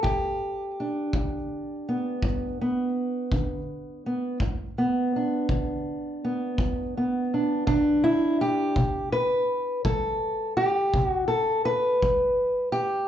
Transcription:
Already playing: B3
0.03 G2 G4, kick
0.80 D4
1.13 D3, kick
1.89 B3
2.23 G2, kick
2.61 B3
3.32 D3, kick
4.06 B3
4.40 G2, kick
4.78 B3
5.16 D4
5.49 D3, kick
6.25 B3
6.58 G2, kick
6.97 B3
7.34 D4
7.67 D3 D4, kick
8.04 E4
8.41 G4
8.76 C3, kick
9.12 B4
9.85 G3 A4, kick
10.57 G4
10.94 C3, kick
11.08 F#4
11.28 A4
11.65 B4
12.02 G3, kick
12.72 G4

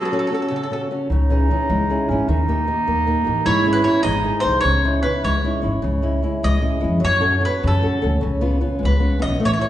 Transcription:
Already playing: F#3 F#4
0.05 A4
0.12 C#4 F#4 A4
0.19 A4
0.27 A4
0.32 C#4 F#4 A4
0.42 A4
0.48 C#3 A4
0.56 A4
0.63 A4
0.71 C#4 F#4 A4
0.91 C#4 F#4 A4
1.09 C#2 C#3 D#4
1.30 E3 C#4 G#4
1.50 E3 C#4 G#4
1.70 C#2 G#3
1.90 C#4 E4 G#4
2.09 G#1 C#4 E4 G#4
2.28 D#2 D#3 D#4
2.48 A#3 D#4 G4
2.67 A#3 D#4 G4
2.88 D#2 A#3
3.07 A#3 D#4 G4
3.24 A1 A#3 D#4 G4
3.45 G#1 G#3 E4 C#5
3.66 C#4 E4 G#4
3.73 B4
3.83 C#4 E4 G#4 C#5
4.03 G#1 G#3 D#4 D#5
4.24 D#4 G#4 C5
4.40 C5
4.44 C2 D#4 G#4 C5
4.61 C#2 C#5
4.65 C#3
4.84 C#4 D#4 E4
5.03 C#4 D#4 E4 B4
5.24 C#2 G#3 C#5
5.44 C#4 D#4 E4
5.62 G#1 C#4 D#4 E4
5.82 C#2 C#3
6.02 G#3 C#4 E4
6.22 G#3 C#4 E4
6.43 C#2 G#3 D#5
6.61 G#3 C#4 E4
6.80 G#3 C#4 E4
6.84 F2
7.00 F#2 F#3
7.05 C#5
7.20 C#4 F#4 A4
7.40 C#4 F#4 A4
7.45 B4
7.63 F#2 C#3
7.67 A4
7.82 C#4 F#4 A4
8.01 D2 C#4 F#4 A4
8.21 C#2 C#3
8.41 B3 C#4 F4
8.61 B3 C#4 F4
8.79 G#3
8.83 C#2 B4
9.00 B3 C#4 F4
9.19 B3 C#4 F4 D#5
9.23 B1
9.40 A1 A3
9.45 C#5
9.53 C#5
9.58 E4 A4 C#5

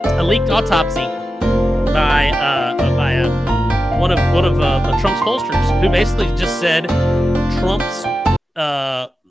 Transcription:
0.04 F1 F2 C3 E3 A3 C4 A4 D5
0.28 C5
0.50 E3 A3 C4 D4 A4
0.73 E3 A3 C4 E4 A4 C5
0.95 E3 A3 C4 F4 A4 F5
1.18 E3 A3 C4 A4
1.40 F1 F2 C3 F3 A#3 D4 F4 A#4
1.86 F3 A#3 D4 F4
2.09 F3 A#3 D4 F4 A5
2.32 F3 A#3 D4 F4 G4 G5
2.55 F3 A#3 D4 F4 F5
2.78 F1 F2 C3 F3 A#3 D4 F4 A#4 D5
3.24 F3 A#3 D4 F4
3.47 A1 F3 A#3 D4 F4 A#5
3.70 G1 F3 A#3 D4 F4 G4 G5
3.91 F1 F5
4.15 F1 F2 D3 G3 A#3 D4 F4 G4 F5
4.62 G3 A#3 D4 F4 G5
4.84 G3 A#3 D4 F4
4.93 A5
5.06 G3 A#3 D4 F4 G4 A#5
5.22 C6
5.28 G3 A#3 D4 F4
5.38 A#5
5.52 F1 F2 D3 G3 A#3 D4 F4 G4 A5
5.69 G5
5.86 F5
5.97 G3 A#3 D4 F4
6.21 F4
6.43 G3 A#3 D4 F4 G4
6.65 G3 A#3 D4 F4
6.88 F1 F2 C3 F3 A3 D4 F4 A4
7.34 F3 A3 D4 F4
7.57 F4
7.79 F3 A3 D4 F4 G4
8.01 F3 A3 D4 F4 G5
8.25 F1 F2 C3 F3 A3 C4 F4 A4 A5

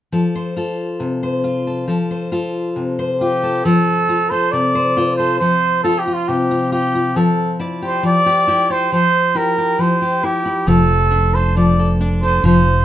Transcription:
0.12 F3 A4
0.35 C5
0.56 F4 A4
1.00 C3
1.23 C5
1.44 F4
1.67 A4
1.88 F3 A4
2.11 C5
2.32 F4 A4
2.76 C3
2.99 C5
3.21 F4 G4
3.43 A4
3.64 F3 A4
4.09 F4
4.30 A4 C5
4.52 C3 D5
4.75 C5
4.97 F4 C5
5.16 A4 C5
5.39 F3 C5
5.83 F4 A4
5.99 G4
6.07 F4
6.14 F4
6.28 C3 G4
6.51 F4
6.72 F4 G4
6.95 F4
7.16 F3 A4
7.59 E4 D5
7.82 G4 C5
8.03 F3 D5
8.26 G4
8.47 E4 G4
8.70 G4 C5
8.92 F3 C5
9.35 E4 G4 A#4
9.58 G4
9.79 F3 C5
10.02 G4
10.24 E4 G4
10.46 E4
10.67 F1 F3 A4
11.11 D4
11.34 A4 C5
11.57 F3 D5
11.79 A4
12.00 D4 D5
12.23 A4 C5
12.44 F1 F3 C5

